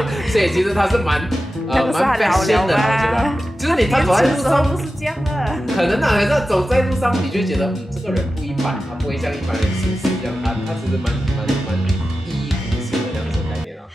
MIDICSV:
0, 0, Header, 1, 3, 480
1, 0, Start_track
1, 0, Key_signature, 4, "major"
1, 0, Tempo, 414365
1, 1047, Time_signature, 7, 3, 24, 8
1, 15805, End_track
2, 0, Start_track
2, 0, Title_t, "Fingered electric bass"
2, 0, Program_c, 0, 33
2, 94, Note_on_c, 0, 40, 79
2, 321, Note_off_c, 0, 40, 0
2, 321, Note_on_c, 0, 35, 77
2, 471, Note_off_c, 0, 35, 0
2, 471, Note_on_c, 0, 40, 86
2, 667, Note_off_c, 0, 40, 0
2, 825, Note_on_c, 0, 40, 89
2, 920, Note_off_c, 0, 40, 0
2, 1050, Note_on_c, 0, 40, 92
2, 1359, Note_off_c, 0, 40, 0
2, 1429, Note_on_c, 0, 40, 70
2, 1626, Note_off_c, 0, 40, 0
2, 1798, Note_on_c, 0, 52, 89
2, 1992, Note_off_c, 0, 52, 0
2, 2009, Note_on_c, 0, 52, 81
2, 2216, Note_off_c, 0, 52, 0
2, 2382, Note_on_c, 0, 35, 75
2, 2480, Note_off_c, 0, 35, 0
2, 2628, Note_on_c, 0, 52, 83
2, 2724, Note_off_c, 0, 52, 0
2, 2729, Note_on_c, 0, 52, 84
2, 2936, Note_off_c, 0, 52, 0
2, 3122, Note_on_c, 0, 49, 81
2, 3469, Note_on_c, 0, 40, 86
2, 3487, Note_off_c, 0, 49, 0
2, 3692, Note_off_c, 0, 40, 0
2, 3692, Note_on_c, 0, 35, 77
2, 3822, Note_off_c, 0, 35, 0
2, 3822, Note_on_c, 0, 40, 80
2, 4025, Note_off_c, 0, 40, 0
2, 4176, Note_on_c, 0, 40, 85
2, 4278, Note_off_c, 0, 40, 0
2, 4418, Note_on_c, 0, 37, 86
2, 4726, Note_off_c, 0, 37, 0
2, 4778, Note_on_c, 0, 37, 72
2, 4983, Note_off_c, 0, 37, 0
2, 5133, Note_on_c, 0, 49, 82
2, 5341, Note_off_c, 0, 49, 0
2, 5381, Note_on_c, 0, 49, 72
2, 5586, Note_off_c, 0, 49, 0
2, 5729, Note_on_c, 0, 32, 76
2, 5836, Note_off_c, 0, 32, 0
2, 5983, Note_on_c, 0, 49, 86
2, 6084, Note_off_c, 0, 49, 0
2, 6095, Note_on_c, 0, 49, 84
2, 6303, Note_off_c, 0, 49, 0
2, 6448, Note_on_c, 0, 47, 79
2, 6810, Note_on_c, 0, 37, 81
2, 6828, Note_off_c, 0, 47, 0
2, 7061, Note_on_c, 0, 32, 81
2, 7079, Note_off_c, 0, 37, 0
2, 7175, Note_off_c, 0, 32, 0
2, 7175, Note_on_c, 0, 37, 76
2, 7385, Note_off_c, 0, 37, 0
2, 7539, Note_on_c, 0, 37, 84
2, 7644, Note_off_c, 0, 37, 0
2, 7784, Note_on_c, 0, 42, 90
2, 8093, Note_off_c, 0, 42, 0
2, 8154, Note_on_c, 0, 42, 71
2, 8356, Note_off_c, 0, 42, 0
2, 8508, Note_on_c, 0, 54, 87
2, 8713, Note_off_c, 0, 54, 0
2, 8742, Note_on_c, 0, 54, 77
2, 8950, Note_off_c, 0, 54, 0
2, 9125, Note_on_c, 0, 37, 60
2, 9220, Note_off_c, 0, 37, 0
2, 9349, Note_on_c, 0, 54, 85
2, 9451, Note_off_c, 0, 54, 0
2, 9470, Note_on_c, 0, 40, 83
2, 9675, Note_off_c, 0, 40, 0
2, 9824, Note_on_c, 0, 49, 75
2, 10193, Note_off_c, 0, 49, 0
2, 10193, Note_on_c, 0, 40, 76
2, 10428, Note_on_c, 0, 35, 84
2, 10446, Note_off_c, 0, 40, 0
2, 10553, Note_off_c, 0, 35, 0
2, 10553, Note_on_c, 0, 40, 77
2, 10757, Note_off_c, 0, 40, 0
2, 10901, Note_on_c, 0, 40, 90
2, 11007, Note_off_c, 0, 40, 0
2, 11151, Note_on_c, 0, 42, 113
2, 11355, Note_off_c, 0, 42, 0
2, 11394, Note_on_c, 0, 54, 92
2, 11494, Note_off_c, 0, 54, 0
2, 11625, Note_on_c, 0, 54, 100
2, 11728, Note_off_c, 0, 54, 0
2, 11871, Note_on_c, 0, 47, 93
2, 12177, Note_off_c, 0, 47, 0
2, 12227, Note_on_c, 0, 45, 98
2, 12432, Note_off_c, 0, 45, 0
2, 12574, Note_on_c, 0, 42, 98
2, 12681, Note_off_c, 0, 42, 0
2, 12825, Note_on_c, 0, 37, 113
2, 13029, Note_off_c, 0, 37, 0
2, 13067, Note_on_c, 0, 49, 99
2, 13168, Note_off_c, 0, 49, 0
2, 13286, Note_on_c, 0, 49, 110
2, 13395, Note_off_c, 0, 49, 0
2, 13536, Note_on_c, 0, 42, 86
2, 13846, Note_off_c, 0, 42, 0
2, 13893, Note_on_c, 0, 40, 110
2, 14100, Note_off_c, 0, 40, 0
2, 14254, Note_on_c, 0, 37, 88
2, 14357, Note_off_c, 0, 37, 0
2, 14496, Note_on_c, 0, 35, 117
2, 14701, Note_off_c, 0, 35, 0
2, 14733, Note_on_c, 0, 47, 95
2, 14836, Note_off_c, 0, 47, 0
2, 14966, Note_on_c, 0, 47, 115
2, 15071, Note_off_c, 0, 47, 0
2, 15208, Note_on_c, 0, 39, 99
2, 15517, Note_off_c, 0, 39, 0
2, 15575, Note_on_c, 0, 39, 102
2, 15778, Note_off_c, 0, 39, 0
2, 15805, End_track
3, 0, Start_track
3, 0, Title_t, "Drums"
3, 84, Note_on_c, 9, 42, 49
3, 92, Note_on_c, 9, 38, 29
3, 199, Note_off_c, 9, 42, 0
3, 207, Note_off_c, 9, 38, 0
3, 313, Note_on_c, 9, 42, 71
3, 322, Note_on_c, 9, 36, 85
3, 429, Note_off_c, 9, 42, 0
3, 438, Note_off_c, 9, 36, 0
3, 561, Note_on_c, 9, 42, 57
3, 677, Note_off_c, 9, 42, 0
3, 805, Note_on_c, 9, 42, 60
3, 921, Note_off_c, 9, 42, 0
3, 1046, Note_on_c, 9, 36, 107
3, 1047, Note_on_c, 9, 42, 71
3, 1162, Note_off_c, 9, 36, 0
3, 1163, Note_off_c, 9, 42, 0
3, 1289, Note_on_c, 9, 36, 69
3, 1292, Note_on_c, 9, 42, 57
3, 1404, Note_off_c, 9, 36, 0
3, 1408, Note_off_c, 9, 42, 0
3, 1520, Note_on_c, 9, 42, 79
3, 1528, Note_on_c, 9, 38, 101
3, 1636, Note_off_c, 9, 42, 0
3, 1644, Note_off_c, 9, 38, 0
3, 1768, Note_on_c, 9, 42, 54
3, 1884, Note_off_c, 9, 42, 0
3, 1999, Note_on_c, 9, 42, 62
3, 2008, Note_on_c, 9, 36, 76
3, 2115, Note_off_c, 9, 42, 0
3, 2123, Note_off_c, 9, 36, 0
3, 2246, Note_on_c, 9, 42, 57
3, 2362, Note_off_c, 9, 42, 0
3, 2487, Note_on_c, 9, 42, 52
3, 2602, Note_off_c, 9, 42, 0
3, 2713, Note_on_c, 9, 42, 73
3, 2728, Note_on_c, 9, 36, 89
3, 2829, Note_off_c, 9, 42, 0
3, 2843, Note_off_c, 9, 36, 0
3, 2969, Note_on_c, 9, 42, 54
3, 2970, Note_on_c, 9, 36, 72
3, 2977, Note_on_c, 9, 38, 31
3, 3085, Note_off_c, 9, 42, 0
3, 3086, Note_off_c, 9, 36, 0
3, 3093, Note_off_c, 9, 38, 0
3, 3206, Note_on_c, 9, 42, 71
3, 3214, Note_on_c, 9, 38, 107
3, 3321, Note_off_c, 9, 42, 0
3, 3329, Note_off_c, 9, 38, 0
3, 3448, Note_on_c, 9, 42, 49
3, 3564, Note_off_c, 9, 42, 0
3, 3680, Note_on_c, 9, 42, 63
3, 3691, Note_on_c, 9, 36, 80
3, 3796, Note_off_c, 9, 42, 0
3, 3807, Note_off_c, 9, 36, 0
3, 3928, Note_on_c, 9, 42, 54
3, 4044, Note_off_c, 9, 42, 0
3, 4165, Note_on_c, 9, 42, 53
3, 4281, Note_off_c, 9, 42, 0
3, 4410, Note_on_c, 9, 42, 68
3, 4415, Note_on_c, 9, 36, 100
3, 4526, Note_off_c, 9, 42, 0
3, 4531, Note_off_c, 9, 36, 0
3, 4655, Note_on_c, 9, 42, 52
3, 4656, Note_on_c, 9, 36, 69
3, 4771, Note_off_c, 9, 42, 0
3, 4772, Note_off_c, 9, 36, 0
3, 4907, Note_on_c, 9, 42, 82
3, 4915, Note_on_c, 9, 38, 104
3, 5023, Note_off_c, 9, 42, 0
3, 5031, Note_off_c, 9, 38, 0
3, 5151, Note_on_c, 9, 42, 56
3, 5267, Note_off_c, 9, 42, 0
3, 5378, Note_on_c, 9, 36, 75
3, 5384, Note_on_c, 9, 42, 64
3, 5494, Note_off_c, 9, 36, 0
3, 5500, Note_off_c, 9, 42, 0
3, 5626, Note_on_c, 9, 42, 57
3, 5742, Note_off_c, 9, 42, 0
3, 5863, Note_on_c, 9, 42, 64
3, 5979, Note_off_c, 9, 42, 0
3, 6094, Note_on_c, 9, 36, 88
3, 6095, Note_on_c, 9, 42, 68
3, 6210, Note_off_c, 9, 36, 0
3, 6211, Note_off_c, 9, 42, 0
3, 6333, Note_on_c, 9, 42, 55
3, 6334, Note_on_c, 9, 36, 66
3, 6449, Note_off_c, 9, 42, 0
3, 6450, Note_off_c, 9, 36, 0
3, 6578, Note_on_c, 9, 42, 79
3, 6586, Note_on_c, 9, 38, 103
3, 6694, Note_off_c, 9, 42, 0
3, 6702, Note_off_c, 9, 38, 0
3, 6823, Note_on_c, 9, 42, 53
3, 6939, Note_off_c, 9, 42, 0
3, 7056, Note_on_c, 9, 36, 76
3, 7057, Note_on_c, 9, 42, 56
3, 7172, Note_off_c, 9, 36, 0
3, 7173, Note_off_c, 9, 42, 0
3, 7294, Note_on_c, 9, 42, 48
3, 7410, Note_off_c, 9, 42, 0
3, 7537, Note_on_c, 9, 42, 54
3, 7545, Note_on_c, 9, 38, 30
3, 7652, Note_off_c, 9, 42, 0
3, 7660, Note_off_c, 9, 38, 0
3, 7774, Note_on_c, 9, 42, 69
3, 7778, Note_on_c, 9, 36, 95
3, 7890, Note_off_c, 9, 42, 0
3, 7894, Note_off_c, 9, 36, 0
3, 8015, Note_on_c, 9, 42, 51
3, 8016, Note_on_c, 9, 36, 63
3, 8130, Note_off_c, 9, 42, 0
3, 8132, Note_off_c, 9, 36, 0
3, 8258, Note_on_c, 9, 42, 75
3, 8266, Note_on_c, 9, 38, 109
3, 8374, Note_off_c, 9, 42, 0
3, 8382, Note_off_c, 9, 38, 0
3, 8500, Note_on_c, 9, 42, 50
3, 8616, Note_off_c, 9, 42, 0
3, 8737, Note_on_c, 9, 42, 58
3, 8740, Note_on_c, 9, 36, 78
3, 8853, Note_off_c, 9, 42, 0
3, 8856, Note_off_c, 9, 36, 0
3, 8980, Note_on_c, 9, 42, 59
3, 9096, Note_off_c, 9, 42, 0
3, 9226, Note_on_c, 9, 42, 60
3, 9342, Note_off_c, 9, 42, 0
3, 9455, Note_on_c, 9, 42, 73
3, 9462, Note_on_c, 9, 36, 98
3, 9571, Note_off_c, 9, 42, 0
3, 9578, Note_off_c, 9, 36, 0
3, 9692, Note_on_c, 9, 42, 54
3, 9701, Note_on_c, 9, 36, 62
3, 9808, Note_off_c, 9, 42, 0
3, 9817, Note_off_c, 9, 36, 0
3, 9938, Note_on_c, 9, 42, 73
3, 9946, Note_on_c, 9, 38, 106
3, 10054, Note_off_c, 9, 42, 0
3, 10062, Note_off_c, 9, 38, 0
3, 10198, Note_on_c, 9, 42, 52
3, 10206, Note_on_c, 9, 38, 26
3, 10314, Note_off_c, 9, 42, 0
3, 10322, Note_off_c, 9, 38, 0
3, 10428, Note_on_c, 9, 36, 72
3, 10431, Note_on_c, 9, 42, 66
3, 10544, Note_off_c, 9, 36, 0
3, 10547, Note_off_c, 9, 42, 0
3, 10665, Note_on_c, 9, 42, 63
3, 10673, Note_on_c, 9, 38, 32
3, 10781, Note_off_c, 9, 42, 0
3, 10789, Note_off_c, 9, 38, 0
3, 10793, Note_on_c, 9, 38, 54
3, 10909, Note_off_c, 9, 38, 0
3, 10913, Note_on_c, 9, 38, 57
3, 11029, Note_off_c, 9, 38, 0
3, 11040, Note_on_c, 9, 38, 83
3, 11149, Note_on_c, 9, 49, 127
3, 11150, Note_on_c, 9, 36, 118
3, 11156, Note_off_c, 9, 38, 0
3, 11265, Note_off_c, 9, 36, 0
3, 11265, Note_off_c, 9, 49, 0
3, 11388, Note_on_c, 9, 36, 76
3, 11388, Note_on_c, 9, 51, 70
3, 11397, Note_on_c, 9, 38, 35
3, 11504, Note_off_c, 9, 36, 0
3, 11504, Note_off_c, 9, 51, 0
3, 11512, Note_off_c, 9, 38, 0
3, 11631, Note_on_c, 9, 51, 106
3, 11639, Note_on_c, 9, 38, 118
3, 11747, Note_off_c, 9, 51, 0
3, 11755, Note_off_c, 9, 38, 0
3, 11878, Note_on_c, 9, 51, 71
3, 11994, Note_off_c, 9, 51, 0
3, 12110, Note_on_c, 9, 36, 82
3, 12114, Note_on_c, 9, 51, 87
3, 12226, Note_off_c, 9, 36, 0
3, 12230, Note_off_c, 9, 51, 0
3, 12353, Note_on_c, 9, 51, 82
3, 12469, Note_off_c, 9, 51, 0
3, 12583, Note_on_c, 9, 51, 77
3, 12699, Note_off_c, 9, 51, 0
3, 12814, Note_on_c, 9, 51, 109
3, 12822, Note_on_c, 9, 36, 110
3, 12930, Note_off_c, 9, 51, 0
3, 12938, Note_off_c, 9, 36, 0
3, 13065, Note_on_c, 9, 36, 83
3, 13070, Note_on_c, 9, 51, 81
3, 13078, Note_on_c, 9, 38, 35
3, 13181, Note_off_c, 9, 36, 0
3, 13186, Note_off_c, 9, 51, 0
3, 13194, Note_off_c, 9, 38, 0
3, 13303, Note_on_c, 9, 51, 123
3, 13311, Note_on_c, 9, 38, 123
3, 13419, Note_off_c, 9, 51, 0
3, 13427, Note_off_c, 9, 38, 0
3, 13543, Note_on_c, 9, 51, 76
3, 13659, Note_off_c, 9, 51, 0
3, 13773, Note_on_c, 9, 51, 96
3, 13777, Note_on_c, 9, 36, 102
3, 13889, Note_off_c, 9, 51, 0
3, 13893, Note_off_c, 9, 36, 0
3, 14013, Note_on_c, 9, 51, 87
3, 14129, Note_off_c, 9, 51, 0
3, 14252, Note_on_c, 9, 51, 84
3, 14368, Note_off_c, 9, 51, 0
3, 14488, Note_on_c, 9, 49, 104
3, 14491, Note_on_c, 9, 36, 118
3, 14604, Note_off_c, 9, 49, 0
3, 14607, Note_off_c, 9, 36, 0
3, 14733, Note_on_c, 9, 36, 82
3, 14734, Note_on_c, 9, 51, 74
3, 14849, Note_off_c, 9, 36, 0
3, 14850, Note_off_c, 9, 51, 0
3, 14975, Note_on_c, 9, 51, 115
3, 14983, Note_on_c, 9, 38, 117
3, 15091, Note_off_c, 9, 51, 0
3, 15099, Note_off_c, 9, 38, 0
3, 15227, Note_on_c, 9, 51, 70
3, 15235, Note_on_c, 9, 38, 38
3, 15343, Note_off_c, 9, 51, 0
3, 15351, Note_off_c, 9, 38, 0
3, 15453, Note_on_c, 9, 36, 94
3, 15459, Note_on_c, 9, 51, 86
3, 15568, Note_off_c, 9, 36, 0
3, 15575, Note_off_c, 9, 51, 0
3, 15697, Note_on_c, 9, 51, 77
3, 15706, Note_on_c, 9, 38, 41
3, 15805, Note_off_c, 9, 38, 0
3, 15805, Note_off_c, 9, 51, 0
3, 15805, End_track
0, 0, End_of_file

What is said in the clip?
所以其实他是蛮。呃，蛮表现的，我觉得，就是你他走在路上不是这样的， 可能啊，可是走在路上，你就觉得，嗯，这个人不一般，他不会像一般人修饰这样，他他其实蛮蛮蛮一意孤行的这样子的概念啊。